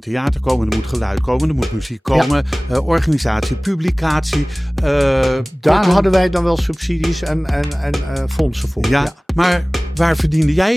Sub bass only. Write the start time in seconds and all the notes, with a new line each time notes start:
0.27 C2
0.50 C2
0.95 C2
1.32 C2
1.55 C2
1.77 G1
2.30 C2
2.75 C2
3.20 C2
3.88 A#1
4.10 A#1
4.56 A#1
4.93 A#1
5.15 A#1
5.38 A#2
5.91 A#1
6.36 A#1
6.81 A#1
7.49 C2
7.71 C2
8.17 C2
8.54 C2
8.76 C2
8.99 G1
9.52 C2
9.97 C2
10.42 C2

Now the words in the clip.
theater komen, er moet geluid komen, er moet muziek komen, organisatie, publicatie. eh, Daar kortom, hadden wij dan wel subsidies en, en, en fondsen voor. ja, Ja. maar waar verdiende jij